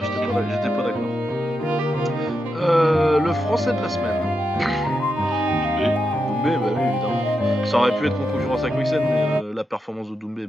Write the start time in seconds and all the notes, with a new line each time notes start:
Already playing: G2 G4
0.00 G2 A#3 D#4 G4
0.16 D#5
0.29 G#2 F4 F5
0.49 D#5
0.62 G#3 C4 D#4 F4 D5
0.81 C5
0.94 A#2 D#4 A#4
1.28 C3 A#3 D#4 G4
1.61 D3 F4
1.79 G4
1.94 C3 A#3 D#4 F4 G4
2.12 D#4
2.27 A#2 D4
2.45 C4
2.60 D3 A#3 D4 F4
2.78 D#4
2.93 F2 D4 F5
3.12 G5
3.26 G2 C4 D4 G#4 F5
3.44 D#5
3.58 G#2 F4 D5
3.76 C5
3.90 F2 C4 D4 G#4 D5
4.06 D#5
4.22 G2 F4 F5
4.37 G5
4.54 D2 B3 F4 G4
4.69 G#5
4.84 C3 D#4 A#5
5.01 C6
5.15 G2 C4 D#4 G4 A#5
5.32 G#5
5.48 D#2 G5
5.65 F5
5.79 G#2 C4 D#4 D#5
5.84 G4
5.96 G#5
6.11 C3 D4 G5
6.29 G#5
6.45 B2 D4 F4 B4
6.61 G5
6.76 C3 C4 F5
6.93 G5
7.08 A#2 C4 D#4 C5 F5
7.25 D#5
7.39 G#2 C4 D5
7.56 C5
7.72 G#3 C4 D#4 C5 D5
7.89 D#5
8.04 G2 D4 B4
8.19 C5
8.37 D2 D4 F4 G4
8.55 D5
8.70 C3 D#4 D#5
9.03 D3 C4 D#4 G4
9.36 F3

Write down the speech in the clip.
J'étais pas, d'accord. Le français de la semaine. Doumbé. Doumbé, bah oui, évidemment. hein. Ça aurait pu être en concurrence avec Mexen, mais euh, la performance de Doumbé est